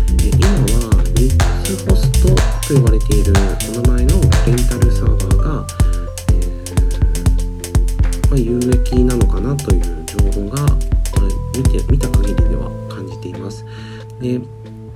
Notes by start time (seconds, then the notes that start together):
0.08 B1, closed hi-hat
0.19 kick, open hi-hat
0.32 E2, closed hi-hat, mid tom
0.43 kick, clap, closed hi-hat
0.57 closed hi-hat, mid tom
0.68 E1, open hi-hat
0.81 closed hi-hat
0.92 E1, kick, closed hi-hat
1.06 closed hi-hat
1.16 kick, open hi-hat, mid tom
1.30 E2, closed hi-hat
1.41 kick, clap, closed hi-hat
1.65 open hi-hat
1.79 closed hi-hat
1.90 kick, closed hi-hat
2.03 closed hi-hat, mid tom
2.14 B1, open hi-hat
2.27 E1, closed hi-hat, mid tom
2.38 kick, clap, closed hi-hat
2.52 closed hi-hat
2.63 open hi-hat
2.76 closed hi-hat, mid tom
2.87 E1, kick, closed hi-hat
3.01 closed hi-hat
3.11 kick, open hi-hat, mid tom
3.25 E2, closed hi-hat
3.36 kick, clap, closed hi-hat
3.49 closed hi-hat
3.60 open hi-hat
3.74 closed hi-hat
3.85 kick, closed hi-hat
3.98 B1, closed hi-hat
4.09 kick, open hi-hat
4.22 E2, closed hi-hat, mid tom
4.33 kick, clap, closed hi-hat
4.47 closed hi-hat, mid tom
4.58 E1, open hi-hat
4.71 closed hi-hat
4.82 kick, closed hi-hat
4.96 closed hi-hat
5.07 kick
5.20 closed hi-hat
5.31 kick, closed hi-hat
5.69 closed hi-hat
5.80 kick, closed hi-hat
5.93 closed hi-hat
6.18 closed hi-hat
6.29 kick, closed hi-hat
6.42 closed hi-hat
6.66 closed hi-hat
6.77 kick, closed hi-hat
6.91 closed hi-hat
7.02 kick
7.15 closed hi-hat
7.26 kick, closed hi-hat
7.40 closed hi-hat
7.64 closed hi-hat
7.75 kick, closed hi-hat
7.88 closed hi-hat
7.99 kick
8.13 closed hi-hat
8.24 kick, closed hi-hat
8.37 closed hi-hat
8.62 closed hi-hat
8.72 kick, closed hi-hat
8.86 closed hi-hat
8.97 kick
9.10 closed hi-hat
9.21 kick, closed hi-hat
9.59 closed hi-hat
9.70 kick, closed hi-hat
9.84 closed hi-hat
10.08 closed hi-hat
10.19 kick, closed hi-hat
10.32 closed hi-hat
10.57 closed hi-hat
10.68 kick, closed hi-hat
10.81 closed hi-hat
10.92 kick
11.05 closed hi-hat
11.16 kick, closed hi-hat
11.30 closed hi-hat
11.54 closed hi-hat
11.65 kick, closed hi-hat
11.79 closed hi-hat
11.90 kick
12.03 closed hi-hat
12.14 kick, closed hi-hat
12.27 closed hi-hat
12.38 kick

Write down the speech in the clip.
今はミックスホストと呼ばれているお名前のレンタルサーバーが、えー、まあ、有益なのかなという情報が、まあ、見て見た限りでは感じています。で